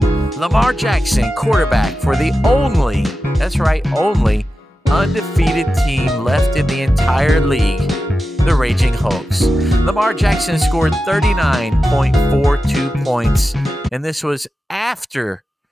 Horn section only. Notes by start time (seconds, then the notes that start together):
0.02 C#4 F4 G#4 B4 C#5
0.82 C#4 F4 G#4 B4 C#5
1.53 C#4 F4 G#4 B4 C#5
2.44 C#4 F4 G#4 B4 C#5
3.24 C#4 F4 G#4 B4 C#5
3.96 C#4 F4 G#4 B4 C#5
4.87 F4 F#4 A#4 C#5 F5
5.17 F4 F#4 A#4 C#5 F5
5.47 F4 F#4 A#4 C#5 F5
5.97 F4 F#4 A#4 C#5 F5
6.38 F4 F#4 A#4 C#5 F5
6.98 F4 F#4 A#4 C#5 F5
7.29 F4 F#4 A#4 C#5 F5
7.59 F4 F#4 A#4 C#5 F5
7.89 F4 F#4 A#4 C#5 F5
8.39 F4 F#4 A#4 C#5 F5
8.80 F4 F#4 A#4 C#5 F5
9.71 F4 F#4 C#5 D#5 F5
10.02 F4 F#4 C#5 D#5 F5
10.32 F4 F#4 C#5 D#5 F5
10.81 F4 F#4 C#5 D#5 F5
11.23 F4 F#4 C#5 D#5 F5
11.84 F4 F#4 C#5 D#5 F5
12.14 F4 G#4 B4 C#5 F5
12.44 F4 G#4 B4 C#5 F5
12.74 F4 G#4 B4 C#5 F5
13.24 F4 G#4 B4 C#5 F5
13.65 F4 G#4 B4 C#5 F5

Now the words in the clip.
Lamar Jackson, quarterback for the only, that's right, only undefeated team left in the entire league, the Raging Hulks. Lamar Jackson scored 39.42 points, and this was after